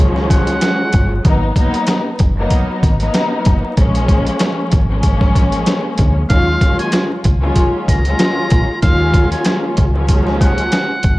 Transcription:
Already playing: fingered electric bass C#2, string section D#2 F3 F#3 G#3 C#4
0.16 snare
0.30 muted trumpet F#5, kick, closed hi-hat
0.47 closed hi-hat
0.61 snare, closed hi-hat
0.93 fingered electric bass G1, kick, closed hi-hat
1.24 fingered electric bass G#1, string section F#3 A#3 B3 D#4, kick, closed hi-hat
1.55 string section F#3 A#3 B3 D#4, kick, closed hi-hat
1.74 closed hi-hat
1.87 snare, closed hi-hat
2.19 fingered electric bass F#1, kick, closed hi-hat
2.37 string section F#3 A#3 B3 D#4
2.50 kick, closed hi-hat
2.83 fingered electric bass G#1, kick, closed hi-hat
2.99 string section F#3 A#3 B3 D#4, closed hi-hat
3.14 snare, closed hi-hat
3.45 fingered electric bass F#1, kick, closed hi-hat
3.77 fingered electric bass A#1, string section F3 G#3 A#3 C#4, kick, closed hi-hat
3.95 closed hi-hat
4.08 kick, closed hi-hat
4.27 closed hi-hat
4.39 snare, closed hi-hat
4.71 fingered electric bass G#1, kick, closed hi-hat
4.88 string section F3 G#3 A#3 C#4
5.03 kick, closed hi-hat
5.21 kick, snare
5.36 kick, closed hi-hat
5.52 closed hi-hat
5.66 snare, closed hi-hat
5.98 fingered electric bass D2, kick, closed hi-hat
6.30 string section D#2 F#3 G#3 C#4 F4, fingered electric bass D#2, muted trumpet F5, kick, closed hi-hat
6.61 string section D#2 F#3 G#3 C#4 F4, kick, closed hi-hat
6.79 muted trumpet G#5, closed hi-hat
6.92 snare, closed hi-hat
7.24 fingered electric bass C#2, kick, closed hi-hat
7.41 string section D#2 F#3 G#3 C#4 F4
7.56 kick, closed hi-hat
7.88 fingered electric bass C#2, muted trumpet A#5, kick, closed hi-hat
8.05 string section D#2 F#3 G#3 C#4 F4, closed hi-hat
8.19 snare, closed hi-hat
8.50 fingered electric bass A#1, kick, closed hi-hat
8.81 string section D#2 F#3 G#3 C#4 F4, fingered electric bass D#2, muted trumpet F5, kick, closed hi-hat
9.14 kick, closed hi-hat
9.32 muted trumpet G#5, closed hi-hat
9.45 snare, closed hi-hat
9.77 fingered electric bass C#2, kick, closed hi-hat
9.94 string section D#2 F3 F#3 G#3 C#4
10.08 kick, closed hi-hat
10.27 snare
10.41 muted trumpet F#5, kick, closed hi-hat
10.58 closed hi-hat
10.72 snare, closed hi-hat
11.03 fingered electric bass G1, kick, closed hi-hat

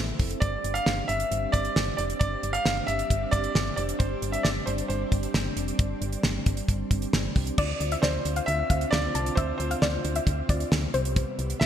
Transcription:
Already playing: fm bass A1, string machine A3 C4 E4
0.19 fm bass F1, kick, open hi-hat
0.31 closed hi-hat
0.40 fm bass G1, string machine G3 C4 D4, grand piano D5, kick, closed hi-hat
0.64 fm bass G1, closed hi-hat
0.74 grand piano F5, closed hi-hat
0.86 fm bass G1, snare
1.08 fm bass G1, grand piano E5, closed hi-hat
1.20 closed hi-hat
1.31 fm bass G1, closed hi-hat
1.52 fm bass G1, grand piano D5, kick, closed hi-hat
1.65 closed hi-hat
1.76 fm bass G1, snare
1.97 fm bass F1, grand piano D5, closed hi-hat
2.10 closed hi-hat
2.19 fm bass G1, grand piano D5, kick, closed hi-hat
2.43 fm bass G1, closed hi-hat
2.53 grand piano F5, closed hi-hat
2.65 fm bass G1, snare
2.87 fm bass G1, grand piano E5, closed hi-hat
2.99 closed hi-hat
3.10 fm bass G1, kick, closed hi-hat
3.31 fm bass G1, grand piano D5, kick, closed hi-hat
3.44 closed hi-hat
3.55 fm bass G1, snare
3.76 fm bass F1, grand piano D5, closed hi-hat
3.89 closed hi-hat
3.99 fm bass G1, grand piano C5, kick, closed hi-hat
4.22 fm bass G1, closed hi-hat
4.32 grand piano E5, closed hi-hat
4.43 fm bass G1, grand piano D5, snare
4.66 fm bass G1, grand piano C5, closed hi-hat
4.78 closed hi-hat
4.88 fm bass G1, grand piano C5, closed hi-hat
5.12 fm bass G1, kick, closed hi-hat
5.23 closed hi-hat
5.34 fm bass G1, snare
5.57 fm bass F1, closed hi-hat
5.68 closed hi-hat
5.79 fm bass G1, kick, closed hi-hat
6.01 fm bass G1, closed hi-hat
6.13 closed hi-hat
6.23 fm bass G1, snare
6.46 fm bass G1, kick, closed hi-hat
6.57 closed hi-hat
6.68 fm bass G1, kick, closed hi-hat
6.91 fm bass G1, kick, closed hi-hat
7.02 closed hi-hat
7.13 fm bass G1, snare
7.36 fm bass C2, kick, open hi-hat
7.47 closed hi-hat
7.58 fm bass D2, string machine D3 F4, synth pluck D5, kick, crash
7.80 fm bass D2, closed hi-hat
7.92 synth pluck E5, closed hi-hat
8.02 fm bass D2, grand piano C5, synth pluck D5, snare
8.25 fm bass D2, closed hi-hat
8.36 synth pluck F5, closed hi-hat
8.46 fm bass D2, grand piano E5, closed hi-hat
8.70 fm bass D2, synth pluck F5, kick, closed hi-hat
8.81 closed hi-hat
8.91 fm bass D2, grand piano D5, snare
9.15 fm bass C2, synth pluck A5, closed hi-hat
9.26 closed hi-hat
9.35 fm bass D2, grand piano C5, synth pluck E5, kick, closed hi-hat
9.58 fm bass D2, grand piano C5, closed hi-hat
9.71 synth pluck F5, closed hi-hat
9.82 fm bass D2, synth pluck D5, snare
10.05 fm bass D2, closed hi-hat
10.16 synth pluck E5, closed hi-hat
10.27 fm bass D2, kick, closed hi-hat
10.49 fm bass D2, synth pluck D5, kick, closed hi-hat
10.60 closed hi-hat
10.72 fm bass D2, snare
10.94 fm bass C2, string machine C3 G3 B3, synth pluck C5, closed hi-hat
11.05 closed hi-hat
11.16 kick, closed hi-hat
11.39 fm bass C2, closed hi-hat
11.50 closed hi-hat
11.60 fm bass C2, grand piano E5, snare

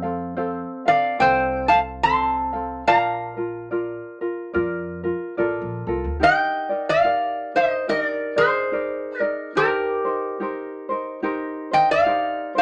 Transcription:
Already playing: upright bass F2
0.02 ukulele C4 A4 F5
0.37 ukulele C4 A4 C5 F5
0.85 ukulele C4 A4 F5, resonator guitar played with a steel bar D5 F5
1.19 upright bass C2, ukulele C4 A4 C5 F5, resonator guitar played with a steel bar C5 G5
1.68 ukulele C4 A4 F5, resonator guitar played with a steel bar F5 A5
2.03 ukulele C4 A4 C5 F5, resonator guitar played with a steel bar A5 C6
2.53 ukulele C4 A4 F5
2.87 upright bass A#1, ukulele F4 A#4 D5, resonator guitar played with a steel bar F5 A#5
3.37 ukulele F4 A#4
3.71 ukulele F4 A#4 D5
4.21 ukulele F4 A#4
4.53 upright bass F2, ukulele F4 A#4 D5
5.03 ukulele F4 A#4
5.37 upright bass A1, ukulele F4 A4 A#4 D5
5.62 upright bass A#1
5.87 upright bass C2, ukulele F4 A4 A#4
6.04 upright bass D2
6.20 ukulele D#4 G4 A#4, resonator guitar played with a steel bar D#5
6.24 resonator guitar played with a steel bar G5
6.69 ukulele D#4 A#4 D5
6.89 resonator guitar played with a steel bar D5 F5
7.04 ukulele D#4 G4 A#4 D5
7.55 ukulele D#4 A#4, resonator guitar played with a steel bar C5 D#5
7.88 ukulele D#4 G4 A#4 D5, resonator guitar played with a steel bar A#4 D#5
8.01 resonator guitar played with a steel bar D5
8.36 ukulele D#4 A#4 D5, resonator guitar played with a steel bar G#4 C5
8.72 ukulele D#4 A#4 D5
9.20 ukulele D#4 A#4 D5, resonator guitar played with a steel bar A#4
9.55 ukulele D#4 G4 A#4 C5, resonator guitar played with a steel bar G4 A#4
10.05 ukulele D#4 A#4 C5
10.40 ukulele D#4 G4 A#4 C5
10.89 ukulele D#4 A#4 C5
11.22 ukulele D#4 G4 A#4 C5
11.71 ukulele D#4 A#4 C5, resonator guitar played with a steel bar D#5 G5
11.91 resonator guitar played with a steel bar D5 F5
12.06 ukulele D#4 G4 A#4 C5
12.55 ukulele D#4 A#4 C5, resonator guitar played with a steel bar C5

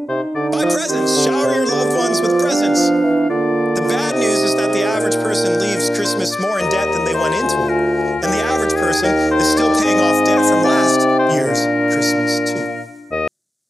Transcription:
0.09 bassoon C3, french horn D#4, oboe C5
0.35 bassoon D3, clarinet D#4, oboe D5
0.62 bassoon F3, oboe D#5
0.89 bassoon D#3, french horn C4, clarinet G4, oboe C5
1.17 bassoon D3
1.42 bassoon C3, clarinet G#4
1.69 bassoon D3, french horn B3, clarinet G4, oboe D5
1.96 bassoon E3, clarinet F4
2.23 bassoon F3
2.49 bassoon G3, french horn B3, clarinet D4, oboe F5
2.76 bassoon F3
3.03 bassoon E3
3.29 bassoon D3, french horn A#3, clarinet F4, oboe D5
3.84 clarinet F4
4.11 bassoon C3, french horn D#4, clarinet G4, oboe D#5
4.66 clarinet G#4
4.94 bassoon A#2, french horn D#4, clarinet A#4, oboe G5
5.76 french horn D4, oboe A#4
6.05 oboe C5
6.32 oboe D5
6.60 bassoon D#2, clarinet G4, oboe D#5, flute A#5
6.87 clarinet G4, flute A#5
7.14 clarinet G4, oboe C5, flute A#5
7.41 bassoon D2, french horn F4, clarinet F4, flute G#5
7.69 clarinet F4, oboe A#4, flute G#5
7.95 clarinet F4, flute G#5
8.22 bassoon D#2, clarinet D#4, french horn G4, oboe G4, flute G5
8.49 clarinet D#4, flute G5
8.76 clarinet D#4, oboe G#4, flute G5
9.03 bassoon D#2, clarinet D#4, french horn D#4, oboe A#4, flute G5
9.29 clarinet D#4, oboe C5, flute G5
9.57 clarinet D#4, oboe D5, flute G5
9.83 bassoon G#2, clarinet C4, oboe D#5, flute G#5
10.38 oboe C5
10.64 bassoon C3, oboe D5
10.92 flute G5
11.19 oboe C5
11.46 bassoon A#2, clarinet D4, french horn D4, oboe A#4, flute F5
13.11 bassoon D#2, oboe D#5

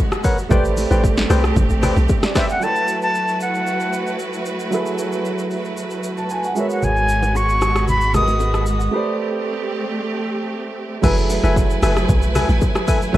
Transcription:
Already playing: grand piano G#3 F#4 A#4 B4 C#5, string section G#3 B3 F#4
0.12 cross-stick, shaker
0.24 synth stab A#4 B4 C#5 F#5, kick, open hi-hat, shaker
0.39 shaker
0.49 log drum bass A1, grand piano A3 G4 B4 C5, string section A3 C4 G4, synth stab B4 C5 D5 G5, kick, low conga, shaker
0.54 grand piano D5
0.65 shaker
0.77 open hi-hat, low bongo, shaker
0.91 log drum bass A1, synth stab B4 C5 D5 G5, low bongo, shaker
1.04 kick, high bongo, shaker
1.18 snare, shaker
1.30 log drum bass C2, synth stab B4 C5 D5 G5, cross-stick, open hi-hat, low bongo, shaker
1.44 cross-stick, high bongo, shaker
1.56 log drum bass A1, kick, low conga, shaker
1.70 log drum bass A1, shaker
1.82 synth stab B4 C5 D5 G5, cross-stick, open hi-hat, high bongo, low conga, shaker
1.96 log drum bass B1, low bongo, shaker
2.09 kick, high bongo, shaker
2.23 grand piano D5, cross-stick, snare, shaker
2.35 synth stab B4 C5 D5 G5, grand piano E5, flute E5, kick, cross-stick, snare, open hi-hat, shaker
2.49 flute F#5, grand piano G5, shaker
2.60 grand piano F#3 E4 F#4 A4, string section F#3 A3 E4 F#4 B4, flute A5, shaker
2.65 grand piano B4
2.75 shaker
2.88 shaker
3.02 flute A5, shaker
3.15 shaker
3.28 shaker
3.40 flute F#5, shaker
3.55 shaker
3.67 shaker
3.80 shaker
3.93 shaker
4.07 shaker
4.19 shaker
4.33 shaker
4.45 shaker
4.60 shaker
4.70 grand piano F#3 E4 G#4 A4, shaker
4.75 grand piano B4
4.86 shaker
4.98 shaker
5.12 shaker
5.25 shaker
5.39 shaker
5.51 shaker
5.65 shaker
5.77 shaker
5.91 shaker
6.04 shaker
6.17 grand piano A5, shaker
6.30 grand piano G#5, shaker
6.44 grand piano F#5, shaker
6.55 grand piano G#3 F#4 A#4 B4, string section G#3 B3 F#4, flute E5, shaker
6.60 grand piano C#5
6.70 flute F#5, shaker
6.82 sub bass G#1, flute G#5, low conga, shaker
6.96 shaker
7.09 shaker
7.22 low bongo, shaker
7.35 flute C#6, high bongo, shaker
7.49 shaker
7.61 cross-stick, low bongo, shaker
7.76 cross-stick, shaker
7.88 flute B5, low conga, shaker
8.01 shaker
8.14 grand piano G#3 F#4 A#4 B4 D#5, flute D#6, cross-stick, high bongo, low conga, shaker
8.28 low bongo, shaker
8.40 high bongo, shaker
8.54 cross-stick, shaker
8.67 shaker
8.81 shaker
8.91 grand piano A3 G4 B4 C5, string section A3 C4 G4
8.96 grand piano D5
11.02 log drum bass F#1, grand piano F#3 E4 G#4 A4, string section F#3 A3 E4 B4 G#5, synth stab A4 B4 E5 G#5, kick, crash, low conga, shaker
11.07 grand piano B4
11.18 shaker
11.30 open hi-hat, low bongo, shaker
11.43 log drum bass F#1, synth stab A4 B4 E5 G#5, low bongo, shaker
11.56 kick, high bongo, shaker
11.70 shaker
11.82 log drum bass F#1, synth stab A4 B4 E5 G#5, cross-stick, open hi-hat, low bongo, shaker
11.96 cross-stick, high bongo, shaker
12.09 log drum bass B1, kick, low conga, shaker
12.22 shaker
12.35 synth stab A4 B4 E5 G#5, cross-stick, open hi-hat, low conga, shaker
12.49 log drum bass A1, low bongo, shaker
12.61 kick, high bongo, shaker
12.75 cross-stick, shaker
12.88 synth stab A4 B4 E5 G#5, kick, open hi-hat, shaker
13.02 shaker
13.12 log drum bass F#1, grand piano F#3 E4, synth stab A4 B4 E5, string section C#5, kick, low conga, shaker

